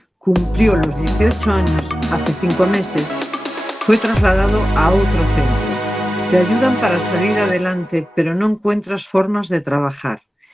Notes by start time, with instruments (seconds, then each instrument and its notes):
0.36 detuned saw bass G#1, supersaw synth G#3 D#4 F#4 B4 F#5, kick, snare, closed hi-hat
0.48 closed hi-hat
0.60 open hi-hat
0.71 detuned saw bass G#1, supersaw synth G#3 D#4 F#4 B4 F#5, closed hi-hat
0.83 kick, closed hi-hat
0.95 closed hi-hat
1.07 snare, open hi-hat
1.19 detuned saw bass D#2, supersaw synth A#3 D#4 F#4 D#5 F#5, closed hi-hat
1.31 kick, snare, closed hi-hat
1.43 closed hi-hat, high woodblock
1.55 detuned saw bass D#2, supersaw synth A#3 D#4 F#4 D#5 A#5, open hi-hat
1.67 snare, closed hi-hat
1.79 kick, closed hi-hat
1.90 detuned saw bass D#2, supersaw synth A#3 D#4 F#4 D#5 F#5, closed hi-hat, high woodblock
2.03 snare, open hi-hat
2.14 closed hi-hat
2.26 detuned saw bass E2, supersaw synth G#3 E4 F#4 B4 F#5, kick, snare, closed hi-hat
2.38 closed hi-hat
2.50 snare, open hi-hat
2.62 detuned saw bass E2, supersaw synth G#3 E4 F#4 B4 F#5, closed hi-hat
2.74 kick, snare, closed hi-hat
2.86 closed hi-hat
2.98 snare, open hi-hat
3.10 detuned saw bass C#2, supersaw synth G#3 C#4 E4 C#5 E5, closed hi-hat
3.22 kick, snare, closed hi-hat
3.33 snare, closed hi-hat, high woodblock
3.45 detuned saw bass C#2, supersaw synth G#3 C#4 E4 C#5 G#5, snare, open hi-hat
3.57 snare
3.69 kick, snare, closed hi-hat
3.81 detuned saw bass C#2, supersaw synth G#3 C#4 E4 C#5 E5, snare, closed hi-hat, high woodblock
3.93 snare, open hi-hat
4.05 snare
4.17 detuned saw bass G#1, supersaw synth G#3 D#4 F#4 B4 F#5, kick, clap, floor tom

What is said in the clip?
cumplió los 18 años, hace cinco meses, fue trasladado a otro centro, te ayudan para salir adelante, pero no encuentras formas de trabajar.